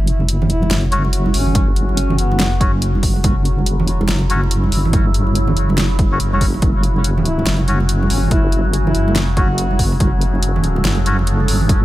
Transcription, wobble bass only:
Already playing: F#1
0.45 F1
0.71 F#1
1.34 G1
2.18 F#1
3.03 F#1
3.24 F#1
3.83 F1
4.09 F#1
4.72 G1
5.57 F#1
6.20 F#1
6.62 F#1
7.47 F#1
8.10 G1
8.95 F#1
9.79 F#1
10.00 F#1
10.85 F#1
11.48 G1

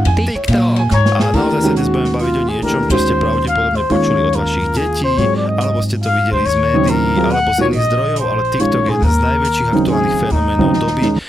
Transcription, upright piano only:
0.07 G#5
0.35 C#5
0.51 F5
0.79 G#5
0.94 A#5
1.33 E3 A3 D4 G4
1.62 D#3 G#3 C#4 F#4
2.62 E3 A3 D4 G4
2.90 D#3 G#3 C#4 F#4
3.89 D#3 G#3 C#4 F4
5.17 F#3 C4 F4 G#4
6.73 C#3 F#3 C4 D#4
7.16 F#3 C4 F4 G#4
7.58 F3 A#3 D#4 F#4
8.58 D#3 G#3 C#4 F4
9.72 C#3 F#3 C4 D#4
10.58 C#3 F#3 C4 D#4
11.01 D#3 G#3 C#4 D#4

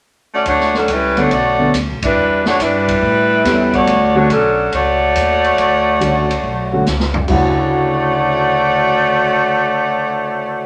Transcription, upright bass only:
0.46 D2
0.88 C#2
1.31 B1
1.74 D2
1.88 B1
2.02 A1
2.16 E2
2.59 G2
3.02 A2
3.45 E2
3.87 D2
4.30 B1
4.72 C#2
5.15 D#2
5.58 D2
6.01 C#2
6.43 B1
6.87 C#2
7.29 D2

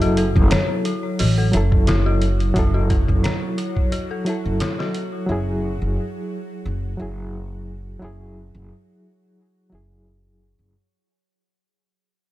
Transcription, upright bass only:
Already playing: F#1
0.36 F#1
1.20 A1
1.54 F#1
2.56 F#1
3.09 F#1
4.45 F#1
5.29 F#1
5.82 F#1
6.65 F#1
7.00 F#1
8.02 F#1
8.55 F#1
9.72 F#1
10.59 F#1

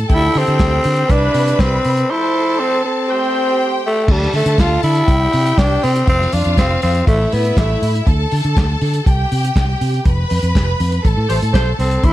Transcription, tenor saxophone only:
0.13 E4
0.38 C4
1.11 D4
1.60 C4
2.11 E4
2.60 C4
2.85 C4
3.86 A3
4.11 G3
4.35 A3
4.60 F4
4.83 E4
5.58 D4
5.84 C4
6.09 C4
6.33 D4
6.58 C4
6.83 C4
7.08 A3
7.33 B3
7.58 A3
11.79 C4
12.05 E4

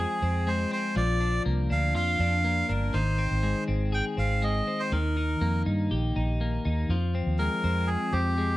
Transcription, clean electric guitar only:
Already playing: F3 G#3 C4 G#4
0.22 C4
0.47 G#3
0.71 C4
0.96 F3
1.21 D4
1.46 A#3
1.70 D4
1.95 F4
2.20 D4
2.44 A#3
2.69 D4
2.94 D#3
3.18 C4
3.43 G#3
3.68 C4
3.92 G#4
4.17 C4
4.42 G#3
4.67 C4
4.92 D#3
5.17 D#4
5.41 A#3
5.66 D#4
5.91 G4
6.16 D#4
6.41 A#3
6.65 D#4
6.90 F3
7.15 C4
7.39 G#3
7.64 C4
8.13 C4
8.38 G#3

